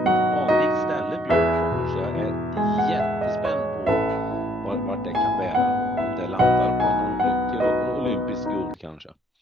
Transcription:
Already playing: B2 F#3 B3 D#4 D#5
0.04 F#3 F#4 F#5
0.48 D#4 F#4 D#5
1.29 E2 E4 G#4 B4 E5
1.72 B2
2.14 E3
2.56 G#3 G#5
2.78 F#5
3.00 E5
3.21 D#5
3.45 C#5
3.87 A1 A2 A4 B4 E5
4.31 E4
4.72 B3
5.15 E4 G#5
5.55 B3 F#5
5.97 E4 E5
6.39 B1 B2 B4 D#5 F#5
6.80 D#4 G#5
7.20 B3 F#5
7.60 F#4 B4 D#5
7.64 D#4
8.04 B3
8.45 D#4

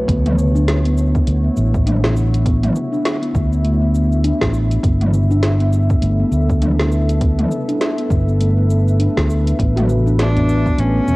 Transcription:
Already playing: B3 A4 C#5
0.08 D2 D3 B3, kick, closed hi-hat, cabasa
0.26 closed hi-hat, mid tom
0.35 E4, cabasa
0.55 D4, cabasa
0.68 snare, closed hi-hat, cabasa
0.78 F#4
0.85 B3 E5, closed hi-hat
0.98 cabasa
1.15 B3, kick, cabasa
1.27 D2 A3, closed hi-hat, cabasa
1.44 B3
1.57 A1 B3, cabasa
1.74 kick, cabasa
1.86 D4, closed hi-hat, mid tom, cabasa
2.04 snare
2.16 cabasa
2.34 closed hi-hat, cabasa
2.45 B3, kick, closed hi-hat, cabasa
2.63 closed hi-hat, mid tom
2.76 cabasa
2.92 D4, cabasa
3.05 snare, closed hi-hat, cabasa
3.22 B3, closed hi-hat
3.35 D2, kick, cabasa
3.52 B3, cabasa
3.65 A3, closed hi-hat, cabasa
3.82 B3
3.95 B3, cabasa
4.12 cabasa
4.24 D4, closed hi-hat, cabasa
4.41 A1, kick, snare
4.54 cabasa
4.71 closed hi-hat, cabasa
4.83 G1 G3 B3, kick, closed hi-hat, cabasa
5.01 closed hi-hat, mid tom
5.14 cabasa
5.31 D4, cabasa
5.43 snare, closed hi-hat, cabasa
5.60 B3, closed hi-hat
5.68 A4
5.73 cabasa
5.90 B3, kick, cabasa
6.02 G1 A3, closed hi-hat, cabasa
6.20 B3
6.25 B4
6.32 D2 B3, cabasa
6.50 kick, cabasa
6.62 D4, closed hi-hat, mid tom, cabasa
6.79 snare
6.92 cabasa
7.09 closed hi-hat, cabasa
7.21 B3, kick, closed hi-hat, cabasa
7.39 closed hi-hat, mid tom
7.51 cabasa
7.69 D4, closed hi-hat, cabasa
7.81 snare, closed hi-hat, cabasa
7.98 B3, closed hi-hat
8.10 G1, kick, cabasa
8.28 B3, cabasa
8.40 A3, closed hi-hat, cabasa
8.57 B3
8.70 B3, cabasa
8.88 cabasa
8.99 D4, closed hi-hat, cabasa
9.17 D2, kick, snare
9.30 cabasa
9.47 closed hi-hat, cabasa
9.59 A1 A2 B3, kick, closed hi-hat, cabasa
9.76 F#4, closed hi-hat, mid tom
9.85 G3, cabasa
9.90 A3
10.06 D4, cabasa
10.19 D4, snare, closed hi-hat, cabasa
10.36 B3, closed hi-hat, udu
10.49 cabasa
10.59 E5
10.66 B3, kick, cabasa
10.78 A1 A3 C#4, closed hi-hat, cabasa
10.95 B3
11.08 E1 B3, cabasa

